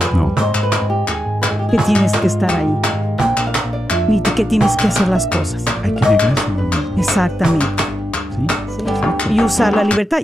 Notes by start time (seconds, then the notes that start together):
Already playing: C3 G#4
0.01 F3 B4, cajon slap, clap
0.11 F2
0.20 G3
0.37 G#2 G#3 C4 D#4 C5, cajon bass
0.55 G#2 G#3, cajon slap, clap
0.63 B4
0.72 C4, cajon slap, clap
0.81 G#2
0.90 G4
1.08 D#2 D#3 G#4, clap
1.25 G#2
1.42 G#3 B4, cajon slap, clap
1.51 G#2 G#4
1.59 G4, cajon slap
1.69 G#4
1.78 G#2 F4, cajon bass
1.95 G#2 G#3 D#4, cajon slap, clap
2.13 F4, cajon slap, clap
2.22 G#2 F4
2.47 D#2 D#3 G4, clap
2.66 G#2, cajon slap
2.83 G#3 F5, cajon slap, clap
2.93 G#2
3.02 cajon slap
3.19 A#1 A#3 D4 A#4 C5 G5, cajon bass
3.37 A#1 D4, clap
3.47 F5
3.55 cajon slap, clap
3.64 A#1
3.73 D5
3.90 F2 F3 E5, clap
4.08 A#1, cajon slap
4.25 D4 F5, cajon slap, clap
4.34 A#1
4.43 cajon slap
4.60 A#1 A#3 G5, cajon bass
4.77 A#1 D4, cajon slap, clap
4.89 F5
4.96 A#4, cajon slap, clap
5.04 A#1
5.15 E5
5.31 F2 F3 F5, clap
5.49 A#1 A#4, cajon slap
5.66 A#3 D5, cajon slap, clap
5.75 A1
5.84 A3, cajon slap
5.96 F5
6.02 G1 G2 D#5, cajon bass
6.20 G1 D4, clap
6.31 D5
6.37 cajon slap, clap
6.46 G1
6.58 B4
6.72 D2 G2 C5, clap
6.90 G1 G4
6.98 B4
7.08 D4 C5, cajon slap, clap
7.17 G1 C5
7.27 B4, cajon slap
7.43 G1 G2 G4, cajon bass
7.61 G1 D4, clap
7.78 G4, cajon slap, clap
7.88 G1
7.98 G4
8.14 D2 G2, clap
8.31 G1 G4
8.49 D4, cajon slap, clap
8.58 G1
8.68 B4, cajon slap
8.84 G1 D3 G3 B3 D4 G4
9.04 B3 D4 G4
9.11 D2
9.20 muted nylon-string guitar stroke, clap
9.38 G1 B3 D4 G4
9.55 D2 D3 G3 B3 D4 G4
9.74 B3 D4 G4
9.91 G1, muted nylon-string guitar stroke, clap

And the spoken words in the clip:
No, que tienes que estar ahí, ni que tienes que hacer las cosas. hay que negarse a uno mismo. Exactamente. Sí, Sí. exacto. Y usar la libertad.